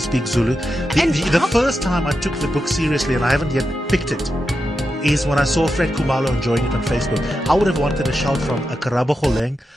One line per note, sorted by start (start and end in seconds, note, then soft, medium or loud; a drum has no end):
0.00 0.15 F1 medium
0.00 4.45 F3 medium
0.00 0.16 G#3 medium
0.00 6.83 C4 medium
0.00 1.78 D#4 medium
0.00 8.61 D#4 medium
0.00 0.35 F4 loud
0.00 1.78 F4 medium
0.00 1.78 G#4 loud
0.00 4.45 G#4 medium
0.00 4.45 G5 medium
0.00 closed hi-hat medium
0.18 0.31 C4 medium
0.33 0.56 F1 medium
0.33 0.46 D#4 medium
0.33 0.92 C5 loud
0.33 kick loud
0.33 closed hi-hat loud
0.33 mid tom soft
0.48 0.56 C4 medium
0.63 0.85 F1 loud
0.63 0.75 G#3 medium
0.63 closed hi-hat medium
0.78 0.90 F3 loud
0.92 1.15 F1 medium
0.92 1.05 D#3 medium
0.92 1.54 A#4 loud
0.92 kick medium
0.92 closed hi-hat medium
0.92 mid tom medium
1.07 1.20 F3 medium
1.22 1.33 F1 loud
1.22 1.35 G#3 medium
1.22 closed hi-hat medium
1.37 1.51 C4 medium
1.52 1.63 F1 medium
1.52 1.59 D#4 medium
1.52 2.07 G#4 medium
1.52 kick medium
1.52 closed hi-hat medium
1.52 mid tom medium
1.67 1.79 C4 medium
1.82 2.04 F1 medium
1.82 1.94 G#3 medium
1.82 2.08 D#4 medium
1.82 2.08 F4 medium
1.82 closed hi-hat medium
1.97 2.09 F3 medium
2.11 2.34 F1 loud
2.11 2.25 D#3 medium
2.11 4.16 D#4 medium
2.11 4.16 F4 medium
2.11 2.97 F4 medium
2.11 4.16 G#4 medium
2.11 kick loud
2.11 closed hi-hat medium
2.11 mid tom medium
2.26 2.39 F3 medium
2.41 2.52 F1 medium
2.41 2.54 G#3 medium
2.41 closed hi-hat medium
2.56 2.68 C4 medium
2.71 2.93 F1 medium
2.71 2.83 D#4 medium
2.71 kick loud
2.71 closed hi-hat medium
2.71 mid tom medium
2.86 2.93 C4 medium
3.00 3.23 F1 loud
3.00 3.13 G#3 medium
3.00 3.30 G4 medium
3.00 closed hi-hat medium
3.15 3.28 F3 loud
3.30 3.53 F1 medium
3.30 3.43 D#3 medium
3.30 4.16 G#4 medium
3.30 kick loud
3.30 closed hi-hat loud
3.30 mid tom medium
3.45 3.58 F3 medium
3.60 3.71 F1 loud
3.60 3.72 G#3 medium
3.60 closed hi-hat medium
3.75 3.89 C4 medium
3.90 4.01 F1 medium
3.90 3.97 D#4 medium
3.90 kick loud
3.90 closed hi-hat loud
3.90 mid tom medium
4.04 4.17 C4 medium
4.19 4.42 F1 loud
4.19 4.32 G#3 medium
4.19 4.45 D#4 medium
4.19 4.45 F4 medium
4.19 4.45 G#4 medium
4.19 closed hi-hat medium
4.34 4.47 F3 medium
4.49 4.71 G#1 loud
4.49 4.63 D#3 medium
4.49 6.84 G#3 medium
4.49 6.53 C4 medium
4.49 6.53 D#4 medium
4.49 5.10 D#4 medium
4.49 6.53 G#4 loud
4.49 kick loud
4.49 closed hi-hat loud
4.49 mid tom medium
4.64 4.76 G#3 medium
4.78 4.90 G#1 medium
4.78 4.91 C4 medium
4.78 closed hi-hat medium
4.78 mid tom medium
4.93 5.06 D#4 medium
5.08 5.31 G#1 medium
5.08 5.21 G#4 medium
5.08 5.67 C5 medium
5.08 kick loud
5.08 closed hi-hat medium
5.08 mid tom medium
5.23 5.31 D#4 medium
5.38 5.61 G#1 loud
5.38 5.51 C4 medium
5.38 closed hi-hat medium
5.38 mid tom medium
5.53 5.65 G#3 loud
5.68 5.90 G#1 medium
5.68 5.80 D#3 medium
5.68 6.23 A#4 loud
5.68 kick loud
5.68 closed hi-hat medium
5.68 mid tom medium
5.83 5.95 G#3 medium
5.97 6.09 G#1 loud
5.97 6.10 C4 medium
5.97 closed hi-hat medium
5.97 mid tom medium
6.12 6.26 D#4 medium
6.27 6.38 G#1 medium
6.27 6.88 G#4 loud
6.27 6.35 G#4 medium
6.27 kick loud
6.27 closed hi-hat medium
6.27 mid tom medium
6.42 6.55 D#4 medium
6.57 6.79 G#1 loud
6.57 6.83 C4 medium
6.57 6.69 C4 medium
6.57 6.83 D#4 medium
6.57 6.83 G#4 medium
6.57 closed hi-hat medium
6.57 mid tom medium
6.72 6.84 G#3 medium
6.87 7.09 D#1 loud
6.87 7.01 D#3 medium
6.87 8.63 G3 medium
6.87 8.65 A#3 medium
6.87 8.63 A#3 medium
6.87 8.65 D#4 medium
6.87 8.65 G4 loud
6.87 7.34 D#5 loud
6.87 kick loud
6.87 closed hi-hat medium
6.87 mid tom loud
7.01 7.14 G3 medium
7.01 mid tom medium
7.16 7.28 D#1 medium
7.16 7.29 A#3 medium
7.16 closed hi-hat medium
7.16 mid tom loud
7.31 7.44 D#4 medium
7.31 7.48 C#5 loud
7.31 mid tom medium
7.46 7.68 D#1 medium
7.46 7.58 G4 medium
7.46 8.02 C5 loud
7.46 kick loud
7.46 closed hi-hat medium
7.46 mid tom loud
7.61 7.68 D#4 medium
7.61 mid tom medium
7.76 7.98 D#1 loud
7.76 7.88 A#3 medium
7.76 closed hi-hat medium
7.76 mid tom loud
7.90 8.03 G3 loud
7.90 mid tom medium
8.05 8.28 D#1 medium
8.05 8.18 D#3 medium
8.05 8.49 A#4 medium
8.05 kick loud
8.05 closed hi-hat medium
8.05 mid tom loud
8.13 mid tom medium
8.20 8.33 G3 medium
8.20 mid tom medium
8.28 mid tom medium
8.35 8.46 D#1 loud
8.35 8.43 A#3 medium
8.35 closed hi-hat medium
8.35 mid tom loud
8.42 mid tom medium
8.49 8.57 D#4 medium
8.49 8.61 G#4 medium
8.49 mid tom medium
8.57 mid tom loud
9.24 9.40 F1 loud
9.24 9.38 D#3 medium
9.24 9.40 F3 medium
9.24 9.40 G#3 loud
9.24 9.40 G#3 medium
9.24 9.40 C4 medium
9.24 9.40 D#4 medium
9.24 9.40 F4 medium
9.24 9.40 C5 loud
9.24 9.40 G5 medium
9.24 kick loud
9.24 closed hi-hat medium
9.24 crash loud